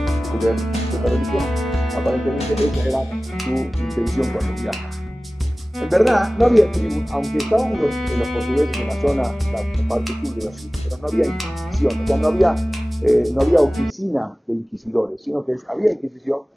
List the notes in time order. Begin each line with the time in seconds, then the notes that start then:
Already playing: A3 B3 D4 G4 A4
0.06 D2 A3 B3 E4 B4, kick, shaker
0.24 shaker
0.40 A3 E4, shaker
0.58 shaker
0.73 B3, snare, shaker
0.91 shaker
1.06 D2 E4, kick
1.12 A3
1.24 shaker
1.28 C#4
1.39 A3 B3 E4 A4 B4, kick, shaker
1.45 B3
1.56 shaker
1.72 D2 B3 E4, kick
1.90 shaker
2.05 A3 B3
2.38 C#2 B3 E4, snare
2.57 snare
2.74 D2, kick, crash
2.90 shaker
3.11 A3
3.23 shaker
3.27 F#3
3.40 finger snap, shaker
3.56 shaker
3.73 D2 E3, kick
3.90 shaker
4.07 F#3, kick, shaker
4.23 shaker
4.40 D2 F#3, kick, shaker
4.57 shaker
4.73 finger snap, shaker
4.92 shaker
5.07 C#2
5.24 shaker
5.41 D2, kick, shaker
5.57 shaker
5.74 B3, shaker
5.91 A3, shaker
6.07 finger snap, shaker
6.23 shaker
6.40 D2 G3, kick
6.57 finger snap, shaker
6.74 A3, kick, shaker
6.90 shaker
7.07 D2 A3, shaker
7.23 shaker
7.40 finger snap, shaker
7.58 shaker
7.74 C#2 B3
7.91 shaker
8.07 D2, kick, shaker
8.24 shaker
8.41 shaker
8.57 shaker
8.73 G3, finger snap, shaker
8.90 shaker
9.07 D2, kick, shaker
9.24 shaker
9.40 G3, kick, shaker
9.57 shaker
9.74 D2 A3, kick
9.90 shaker
10.06 finger snap, shaker
10.25 shaker
10.40 C#2, shaker
10.58 shaker
10.74 D2, kick, shaker
10.90 shaker
11.08 A3, shaker
11.23 F#3, shaker
11.40 finger snap, shaker
11.44 E3
11.57 shaker
11.74 D2 A3, kick
11.90 finger snap, shaker
12.07 kick, shaker
12.23 shaker
12.41 D2, kick
12.57 shaker
12.73 finger snap, shaker
12.91 shaker
13.08 C#2, shaker
13.25 shaker
13.40 D2 D3 F#3 F#4, kick, shaker
13.57 shaker
13.74 A3, shaker